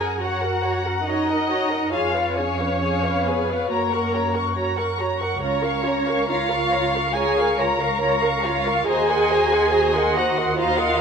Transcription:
Already playing: F#2 G#4 G#5
0.00 A#4 F#5 A#5
0.20 F#4 C#5 F#5 A#5
0.43 A#4 F#5 A#5
0.64 F#4 C#5 F#5 A#5
0.85 A#4 F#5 A#5
1.07 D#4 F#4 C#5 D#5 F#5 A#5
1.28 A#4 F#5 A#5
1.49 F#4 C#5 F#5 A#5
1.70 A#4 F#5 A#5
1.91 F2 F4 G#4 C#5 F5 G#5
2.13 B4 C#5 F5
2.36 C#4 G#4 C#5 F5 G#5
2.59 B4 C#5 F5
2.82 G#4 C#5 F5 G#5
3.04 B4 C#5 F5
3.26 B3 G#4 B4 C#5 F5 G#5
3.48 B4 C#5 F5
3.70 F#2 A#3 F#4 A#4 C#5 A#5
3.91 A#4 F#5 C#6
4.14 F#4 C#5 A#5
4.34 A#4 F#5 C#6
4.56 F#4 C#5 A#5
4.77 A#4 F#5 C#6
4.99 F#4 C#5 A#5
5.20 A#4 F#5 C#6
5.42 C#2 C#4 F4 C#5 A#5
5.63 A#4 F5 C#6
5.84 F4 C#5 A#5
6.07 A#4 F5 C#6
6.28 F4 C#5 F5 A#5
6.50 A#4 F5 C#6
6.72 F4 C#5 A#5
6.94 A#4 F5 C#6
7.14 F4 G#4 C#5 G#5 A#5
7.37 A#4 F5 C#6
7.57 F4 A#4 C#5 A#5
7.80 A#4 F5 C#6
8.01 F4 C#5 A#5
8.21 A#4 F5 C#6
8.43 F4 C#5 F5 A#5
8.65 A#4 F5 C#6
8.87 D#2 F#4 G#4 C5 D#5 G#5 A#5
9.10 A#4 D#5 F#5 C6
9.31 F#4 C5 D#5 A#5
9.52 A#4 D#5 F#5 C6
9.74 F#4 C5 D#5 A#5
9.94 A#4 D#5 F#5 C6
10.15 F#4 C5 D#5 F#5 A#5
10.37 A#4 D#5 F#5 C6
10.57 F4 F#4 C5 D#5 F5 A#5
10.78 A#4 D#5 F#5 C6

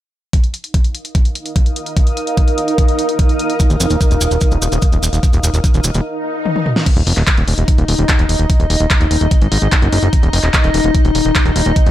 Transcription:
0.33 D#4, kick, closed hi-hat
0.44 closed hi-hat
0.54 F5, closed hi-hat
0.60 A#4
0.64 closed hi-hat
0.71 D#6, kick, closed hi-hat
0.84 closed hi-hat
0.95 closed hi-hat
1.05 closed hi-hat
1.15 kick, closed hi-hat
1.25 closed hi-hat
1.35 closed hi-hat
1.46 closed hi-hat
1.56 kick, closed hi-hat
1.66 closed hi-hat
1.76 closed hi-hat
1.86 closed hi-hat
1.97 kick, closed hi-hat
2.07 closed hi-hat
2.17 closed hi-hat
2.27 closed hi-hat
2.37 kick, closed hi-hat
2.48 closed hi-hat
2.58 closed hi-hat
2.68 closed hi-hat
2.78 kick, closed hi-hat
2.88 closed hi-hat
2.99 closed hi-hat
3.09 closed hi-hat
3.19 kick, closed hi-hat
3.29 closed hi-hat
3.39 closed hi-hat
3.50 closed hi-hat
3.60 kick, closed hi-hat, maracas
3.70 D#1, closed hi-hat, maracas
3.80 F1, closed hi-hat, maracas
3.90 D#1, closed hi-hat, maracas
4.01 kick, closed hi-hat, maracas
4.11 D#1, closed hi-hat, maracas
4.21 D#1, closed hi-hat, maracas
4.31 D#1, closed hi-hat, maracas
4.41 kick, closed hi-hat, maracas
4.51 D#1, closed hi-hat, maracas
4.62 D#1, closed hi-hat, maracas
4.72 D#1, closed hi-hat, maracas
4.82 kick, closed hi-hat, maracas
4.92 D#1, closed hi-hat, maracas
5.03 D#1, closed hi-hat, maracas
5.13 D#1, closed hi-hat, maracas
5.23 kick, closed hi-hat, maracas
5.33 D#1, closed hi-hat, maracas
5.43 D#1, closed hi-hat, maracas
5.54 D#1, closed hi-hat, maracas
5.64 kick, closed hi-hat, maracas
5.74 D#1, closed hi-hat, maracas
5.84 D#1, closed hi-hat, maracas
5.94 D#1, closed hi-hat, maracas
6.05 swell
6.46 high tom
6.56 high tom
6.66 mid tom
6.76 snare
6.86 D#4 D#5, kick, closed hi-hat, crash
6.97 D#1, closed hi-hat
7.07 F1, open hi-hat
7.17 D#1, clap, closed hi-hat
7.27 kick, clap, closed hi-hat
7.37 D#1, closed hi-hat
7.48 D#1, open hi-hat
7.58 D#1, closed hi-hat
7.68 kick, closed hi-hat
7.78 D#1, closed hi-hat
7.88 D#1, open hi-hat
7.99 D#1, closed hi-hat
8.09 kick, clap, closed hi-hat
8.19 D#1, closed hi-hat
8.29 D#1, open hi-hat
8.39 D#1, closed hi-hat
8.50 kick, closed hi-hat
8.60 D#1, closed hi-hat
8.70 D#1, open hi-hat
8.80 D#1, closed hi-hat
8.90 kick, clap, closed hi-hat
9.01 D#1, closed hi-hat
9.11 D#1, open hi-hat
9.21 D#1, closed hi-hat
9.31 kick, closed hi-hat
9.41 G#1, closed hi-hat
9.52 G#1, open hi-hat
9.62 G#1, closed hi-hat
9.72 kick, clap, closed hi-hat
9.82 F#1, closed hi-hat
9.92 F#1, open hi-hat
10.03 F#1, closed hi-hat
10.13 kick, closed hi-hat
10.23 D#1, closed hi-hat
10.33 F1, open hi-hat
10.44 D#1, clap, closed hi-hat
10.54 kick, clap, closed hi-hat
10.64 D#1, closed hi-hat
10.74 D#1, open hi-hat
10.84 D#1, closed hi-hat
10.95 kick, closed hi-hat
11.05 D#1, closed hi-hat
11.15 D#1, open hi-hat
11.25 D#1, closed hi-hat
11.35 kick, clap, closed hi-hat
11.46 D#1, closed hi-hat
11.56 D#1, open hi-hat
11.66 D#1, closed hi-hat
11.76 kick, closed hi-hat
11.86 D#1, closed hi-hat

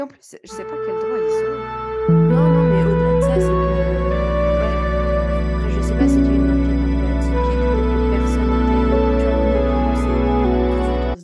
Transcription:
0.46 B1 B2 B3 A4
0.94 A3
1.18 D3
2.08 E3
2.30 B4
2.53 E4
3.22 C#5
3.36 F#4 B4
4.11 D5
6.00 C#4
7.31 B4
7.73 A4
8.92 C#5
9.55 G#4
10.25 D4
10.45 F#4

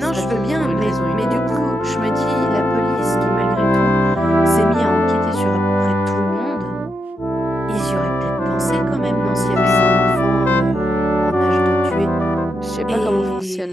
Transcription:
0.00 C2 C4 E4 G4
0.59 C4 E4 C5
1.20 B1 E4 B4
1.50 A4
1.80 A1 C4 F4
2.10 D4
2.39 E4
2.69 F4
2.97 B1 G3 D4 F4
3.27 F4
3.56 C2 G3 E4 C5
3.86 D4
4.15 E2 G3 E4 G4
4.74 F2 A3 D4 A4
5.04 C4
5.33 G2 G3 B3 D4 B4
5.95 D4
6.26 E4
6.56 B1 D4
6.87 F4
7.18 C2 G3 E4 A4
7.79 D4 D5
8.08 C4
8.38 C2 F#3 D4 E4 C5
8.68 B4
8.96 B1 G3 D4 B4
9.56 F#4 E5
10.16 C2 G3 E4 D5
10.46 C5
10.74 D2 F#3 D4 A4
11.32 F#2 F#3 D4 F#4 D5
11.91 E2 G3 B3 E4 B4
12.06 C5
12.20 D5
12.37 C5
12.52 D2 G3 B3 B4

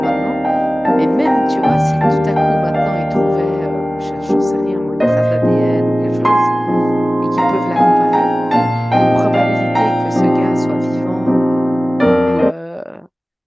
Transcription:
Already playing: D#2 G3 C4 D#4 A#4 C5 D5 D#5 F5 G5 A5 A#5
0.03 D5 F5
0.45 D#5 G5
0.85 G3 C4 D#4 A#4 F5 A5
1.25 G5 A#5
1.63 D#2 D5 G5
2.01 G3 A#3 D4 G4 F5 A5
2.36 D#5 G5
2.74 D5 F5
3.14 G3 A#3 D4 G4
4.29 G3 A#3 D4 G4
5.00 A#2 C5 D#5
5.42 F3 C4 D#4 G#4
6.25 G#5 C6
6.67 F3 C4 D#4 G#4
7.38 F5 A#5
7.76 F3 C4 D#4 F5 G#5
7.80 G#4
8.13 G5 A#5
8.51 A#2 F5 A5
8.92 F3 C4 D#4 G4 D#5 G5
9.34 D5 F5
9.75 G5 A#5
10.15 F3 C4 D#4 G4
11.26 F3 C4 D#4 G4
12.00 F2 A#4 D5
12.39 G#3 A#3 C4 G4 C5 D#5

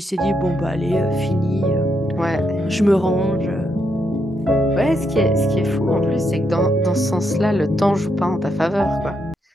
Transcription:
0.18 C#2 C#5 E5 G#5
0.38 C#3
0.57 E3
0.75 C#3
0.92 G#2 G#4 C#5 E5
1.11 C#3
1.29 G#2
1.48 C#3
1.63 E3 E4 G#4 C#5
1.84 C#3
2.01 G#2
2.19 C#3
2.34 F#2 A4 D#5
2.54 E3
2.71 A3
2.88 E3
3.06 C#3 E4 A4 C#5
3.23 E3
3.41 C#3
3.58 E3
3.75 A3
3.93 E3
4.12 C#3
4.30 E3
4.46 C#2 G#4 C#5 E5
4.63 C#3
4.81 E3
5.00 C#3
5.16 G#2 E4 G#4 C#5
5.35 C#3
5.53 G#2
5.71 C#3
5.87 E3 E4 G#4 B4
6.06 C#3
6.24 G#2
6.43 C#3
6.58 G#2 G#4 C#5
6.77 G#3
6.96 C3
7.13 G#3
7.30 D#3 D#4 G#4 C5
7.52 G#3
7.70 D#3
7.89 G#3
8.07 C4
8.26 G#3
8.45 D#3
8.64 G#3
8.79 C#2 D#5 E5 G#5
9.00 C#3
9.18 E3

